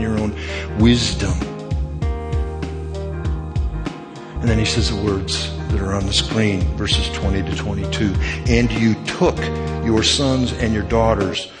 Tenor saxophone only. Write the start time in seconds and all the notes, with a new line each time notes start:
Already playing: A#3
0.48 G3
1.40 G#3
2.02 A#3
2.94 G3
4.47 A#3
5.38 G3
6.32 G#3
6.93 A#3
7.82 G3
9.38 A#3
10.28 G3
11.19 G#3